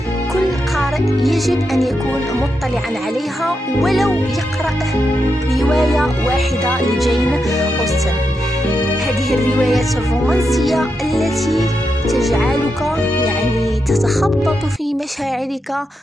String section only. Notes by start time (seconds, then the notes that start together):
0.05 C#4 F4 G#4
0.32 C5
0.51 A#4
0.78 G#4
0.98 C4 D#4 F#4
1.24 C4 F4
1.91 C#4 F4 A#4
2.64 D#4 G#4 C5
3.30 C4 D#4 G#4
3.75 D#4 A#4
4.22 D#4 G#4 C5
4.67 C4 D#4 G#4
5.14 D#4 A#4
5.61 F4 G#4 B4
6.07 F4 G#4 C#5
6.54 F4 G#4 C#5
6.81 F4 G#4 B4
7.46 G4 A#4 D#5
7.90 G4 A#4 C#5
8.37 G4 A#4 C#5
8.64 G4 A#4 D#5
9.10 C#5
9.28 D#4 G#4 C5
9.74 A#4
10.02 G#4
10.21 F4 G#4 B4
10.67 B3 F4 G#4
11.12 C#4 F#4 A4
11.58 F#4 A4 C#5
12.04 D4 F4 A#4
12.32 F4 G#4 D5
12.95 F#4 A#4 D#5
14.36 C#4 D#4 G#4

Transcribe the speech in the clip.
كل قارئ يجب أن يكون مطلعا عليها ولو يقرأ رواية واحدة لجين أوستن. هذه الروايات الرومانسية التي تجعلك يعني تتخبط في مشاعرك